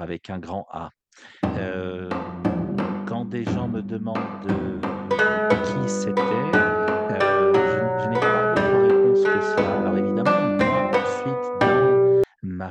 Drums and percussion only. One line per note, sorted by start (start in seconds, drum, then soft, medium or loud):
1.43 tombak dum medium
1.43 frame drum medium
2.11 tombak tek medium
2.11 frame drum medium
2.45 frame drum medium
2.45 tombak dum medium
2.78 tombak tek medium
2.78 frame drum medium
3.31 tombak ka soft
3.47 frame drum medium
3.47 tombak dum medium
4.15 tombak tek medium
4.15 frame drum medium
4.49 frame drum medium
4.49 tombak dum medium
4.83 tombak tek medium
4.83 frame drum medium
5.36 tombak ka soft
5.52 frame drum medium
5.52 tombak dum medium
6.20 tombak tek medium
6.20 frame drum medium
6.53 frame drum medium
6.53 tombak dum medium
6.88 tombak tek medium
6.88 frame drum medium
7.23 tombak ka soft
7.55 frame drum medium
7.55 tombak dum medium
8.22 tombak tek medium
8.22 frame drum medium
8.56 frame drum medium
8.56 tombak dum medium
8.90 tombak tek medium
8.90 frame drum medium
9.24 tombak ka soft
9.57 frame drum medium
9.57 tombak dum medium
10.26 tombak tek medium
10.26 frame drum medium
10.59 frame drum medium
10.59 tombak dum medium
10.93 tombak tek medium
10.93 frame drum medium
11.29 tombak ka soft
11.61 frame drum medium
11.61 tombak dum medium